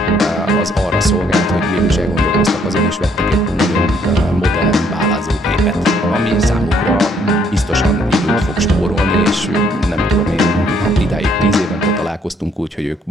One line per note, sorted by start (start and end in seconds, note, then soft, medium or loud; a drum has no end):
0.00 0.14 D#4 medium
0.00 0.14 G#4 medium
0.00 0.14 C5 medium
0.07 0.17 F1 medium
0.07 0.16 G#3 medium
0.20 muted clean electric guitar stroke soft
0.20 snare loud
0.20 clap medium
0.20 closed hi-hat medium
0.37 muted conga soft
0.37 high conga medium
0.48 0.58 G#3 medium
0.48 0.66 D#4 medium
0.48 0.65 G#4 medium
0.48 0.63 C5 medium
0.48 closed hi-hat medium
0.48 low conga medium
0.64 muted clean electric guitar stroke soft
0.64 closed hi-hat soft
0.76 0.83 G#1 soft
0.76 muted clean electric guitar stroke soft
0.76 kick medium
0.76 closed hi-hat loud
0.76 muted conga soft
0.92 1.02 G#1 medium
0.92 1.04 D#4 medium
0.92 1.05 G#4 medium
0.92 1.05 C5 medium
0.92 muted conga soft
1.05 1.15 G#3 medium
1.05 kick loud
1.05 closed hi-hat medium
1.05 high conga soft
1.21 1.31 F1 medium
1.21 muted clean electric guitar stroke soft
1.32 1.44 F3 medium
1.32 1.55 D#4 medium
1.32 1.49 G#4 medium
1.32 1.48 C5 loud
1.32 snare loud
1.32 clap medium
1.32 closed hi-hat loud
1.32 muted conga soft
1.49 1.59 F2 loud
1.49 muted clean electric guitar stroke soft
1.49 muted conga soft
1.49 high conga medium
1.61 1.79 D#4 medium
1.61 1.77 G#4 medium
1.61 1.76 D5 medium
1.61 muted clean electric guitar stroke soft
1.61 open hi-hat medium
1.61 low conga medium
1.77 1.87 E1 medium
1.77 1.85 G#3 medium
1.77 muted clean electric guitar stroke soft
1.90 2.12 F1 loud
1.90 2.00 F3 medium
1.90 kick loud
1.90 closed hi-hat medium
1.90 muted conga soft
1.90 low conga medium
2.07 muted conga soft
2.07 high conga medium
2.17 2.40 D#4 medium
2.17 2.41 G#4 medium
2.17 2.41 C5 loud
2.17 muted clean electric guitar stroke soft
2.17 kick medium
2.17 closed hi-hat medium
2.34 2.44 F1 loud
2.34 2.42 G#3 medium
2.46 muted clean electric guitar stroke soft
2.46 snare loud
2.46 clap loud
2.46 closed hi-hat medium
2.46 muted conga soft
2.64 muted conga soft
2.64 high conga medium
2.74 2.86 G#3 medium
2.74 2.93 D#4 medium
2.74 2.91 G#4 medium
2.74 2.89 C5 medium
2.74 closed hi-hat medium
2.74 low conga medium
2.91 muted clean electric guitar stroke soft
3.03 3.10 G#1 soft
3.03 muted clean electric guitar stroke soft
3.03 kick medium
3.03 closed hi-hat medium
3.03 muted conga soft
3.18 3.29 G#1 medium
3.18 3.30 D#4 medium
3.18 3.30 G#4 medium
3.18 3.31 C5 medium
3.18 muted conga soft
3.32 3.43 G#3 medium
3.32 kick medium
3.32 closed hi-hat medium
3.32 high conga soft
3.46 3.57 F1 medium
3.46 muted clean electric guitar stroke soft
3.46 closed hi-hat soft
3.59 3.70 F3 medium
3.59 muted clean electric guitar stroke soft
3.59 snare loud
3.59 clap medium
3.59 closed hi-hat loud
3.59 muted conga soft
3.75 3.86 F2 medium
3.75 3.86 D#4 medium
3.75 3.87 G#4 medium
3.75 3.87 C5 medium
3.75 muted conga soft
3.75 high conga medium
3.87 muted clean electric guitar stroke soft
3.87 kick medium
3.87 open hi-hat medium
3.87 low conga medium
4.03 4.14 E1 medium
4.03 4.12 G#3 medium
4.03 muted clean electric guitar stroke soft
4.16 4.38 F1 loud
4.16 4.27 F3 medium
4.16 kick loud
4.16 closed hi-hat medium
4.16 muted conga soft
4.16 low conga medium
4.32 high conga medium
4.44 4.66 D#4 medium
4.44 4.67 G#4 medium
4.44 4.68 C5 medium
4.44 muted clean electric guitar stroke soft
4.44 kick loud
4.44 closed hi-hat medium
4.62 4.71 F1 medium
4.62 4.70 G#3 medium
4.73 muted clean electric guitar stroke soft
4.73 snare loud
4.73 clap medium
4.73 closed hi-hat medium
4.73 muted conga soft
4.89 high conga medium
5.00 5.12 G#3 medium
5.00 5.19 D#4 medium
5.00 5.17 G#4 medium
5.00 5.15 C5 medium
5.00 closed hi-hat medium
5.00 low conga medium
5.16 muted clean electric guitar stroke soft
5.16 closed hi-hat soft
5.29 5.37 G#1 soft
5.29 muted clean electric guitar stroke soft
5.29 kick medium
5.29 closed hi-hat medium
5.29 muted conga soft
5.44 5.56 G#1 medium
5.44 5.56 D#4 medium
5.44 5.57 G#4 medium
5.44 5.57 C5 loud
5.44 muted conga soft
5.58 5.68 G#3 medium
5.58 kick medium
5.58 closed hi-hat medium
5.58 high conga soft
5.73 5.84 F1 loud
5.73 muted clean electric guitar stroke soft
5.73 closed hi-hat medium
5.85 5.97 F3 medium
5.85 6.08 D#4 medium
5.85 6.02 G#4 medium
5.85 6.00 C5 medium
5.85 snare loud
5.85 clap medium
5.85 closed hi-hat medium
5.85 muted conga soft
6.01 6.12 F2 medium
6.01 muted clean electric guitar stroke soft
6.01 muted conga soft
6.01 high conga medium
6.13 6.32 D#4 medium
6.13 6.30 G#4 medium
6.13 6.30 D5 medium
6.13 muted clean electric guitar stroke soft
6.13 open hi-hat medium
6.13 low conga medium
6.30 6.41 A1 medium
6.30 6.39 G#3 medium
6.30 muted clean electric guitar stroke soft
6.43 6.65 A#1 loud
6.43 6.53 A#3 medium
6.43 kick loud
6.43 closed hi-hat medium
6.43 low conga medium
6.61 high conga medium
6.71 6.94 G#3 medium
6.71 6.94 D4 loud
6.71 6.94 G4 medium
6.71 muted clean electric guitar stroke soft
6.71 kick loud
6.71 closed hi-hat medium
6.87 6.97 A#1 medium
6.87 6.95 C4 medium
6.99 muted clean electric guitar stroke soft
6.99 snare loud
6.99 clap medium
6.99 closed hi-hat loud
7.17 high conga medium
7.28 7.46 G#3 medium
7.28 7.38 G#3 medium
7.28 7.45 D4 medium
7.28 7.43 G4 medium
7.28 closed hi-hat medium
7.28 low conga medium
7.44 muted clean electric guitar stroke soft
7.44 closed hi-hat soft
7.57 7.63 C2 soft
7.57 muted clean electric guitar stroke soft
7.57 kick medium
7.57 closed hi-hat medium
7.57 muted conga soft
7.73 7.82 C2 medium
7.73 7.85 G#3 medium
7.73 7.85 D4 medium
7.73 7.86 G4 medium
7.73 muted conga soft
7.85 7.95 G#3 medium
7.85 kick medium
7.85 closed hi-hat medium
7.85 high conga medium
8.00 8.10 A#1 loud
8.00 muted clean electric guitar stroke soft
8.12 8.23 F3 medium
8.12 muted clean electric guitar stroke soft
8.12 snare loud
8.12 clap medium
8.12 closed hi-hat loud
8.12 muted conga soft
8.28 8.38 A#2 loud
8.28 8.39 G#3 medium
8.28 8.41 D4 medium
8.28 8.41 G4 medium
8.28 high conga medium
8.41 muted clean electric guitar stroke soft
8.41 kick medium
8.41 open hi-hat medium
8.41 low conga medium
8.57 8.67 E1 medium
8.57 8.65 G#3 medium
8.57 muted clean electric guitar stroke soft
8.69 8.92 F1 loud
8.69 8.80 F3 medium
8.69 kick loud
8.69 closed hi-hat medium
8.69 muted conga soft
8.69 low conga medium
8.86 muted conga soft
8.86 high conga medium
8.97 9.20 D#4 medium
8.97 9.21 G#4 medium
8.97 9.21 C5 loud
8.97 muted clean electric guitar stroke soft
8.97 kick loud
8.97 closed hi-hat medium
9.14 9.24 F1 medium
9.14 9.22 G#3 medium
9.26 muted clean electric guitar stroke soft
9.26 snare loud
9.26 clap medium
9.26 closed hi-hat medium
9.43 high conga medium
9.54 9.65 G#3 medium
9.54 9.73 D#4 medium
9.54 9.71 G#4 medium
9.54 9.69 C5 medium
9.54 closed hi-hat medium
9.54 low conga medium
9.70 muted clean electric guitar stroke soft
9.70 closed hi-hat soft
9.82 9.89 G#1 soft
9.82 muted clean electric guitar stroke soft
9.82 kick medium
9.82 closed hi-hat medium
9.82 muted conga soft
9.98 10.08 G#1 medium
9.98 10.09 D#4 medium
9.98 10.10 G#4 medium
9.98 10.10 C5 medium
10.10 10.21 G#3 medium
10.10 muted clean electric guitar stroke soft
10.10 kick medium
10.10 closed hi-hat medium
10.10 high conga medium
10.26 10.36 F1 medium
10.26 muted clean electric guitar stroke soft
10.26 closed hi-hat soft
10.39 10.50 F3 medium
10.39 10.62 D#4 medium
10.39 10.55 G#4 medium
10.39 10.54 C5 medium
10.39 snare loud
10.39 clap medium
10.39 closed hi-hat loud
10.39 muted conga soft
10.54 10.64 F2 medium
10.54 muted clean electric guitar stroke soft
10.54 muted conga soft
10.54 high conga medium
10.66 10.85 D#4 medium
10.66 10.83 G#4 medium
10.66 10.83 D5 medium
10.66 muted clean electric guitar stroke soft
10.66 open hi-hat medium
10.66 low conga medium
10.83 10.93 E1 medium
10.83 10.93 G#3 medium
10.83 muted clean electric guitar stroke soft
10.96 11.18 F1 loud
10.96 11.07 F3 medium
10.96 kick loud
10.96 closed hi-hat medium
10.96 muted conga soft
10.96 low conga medium
11.13 high conga medium
11.24 11.47 D#4 medium
11.24 11.47 G#4 medium
11.24 11.48 C5 loud
11.24 muted clean electric guitar stroke soft
11.24 kick medium
11.24 closed hi-hat medium
11.39 11.49 F1 medium
11.39 11.49 G#3 medium
11.53 muted clean electric guitar stroke soft
11.53 snare loud
11.53 clap medium
11.53 closed hi-hat medium
11.53 muted conga soft
11.70 muted conga soft
11.70 high conga medium
11.81 11.92 G#3 medium
11.81 11.99 D#4 medium
11.81 11.98 G#4 medium
11.81 11.96 C5 medium
11.81 closed hi-hat medium
11.81 low conga medium
11.98 muted clean electric guitar stroke soft
11.98 closed hi-hat soft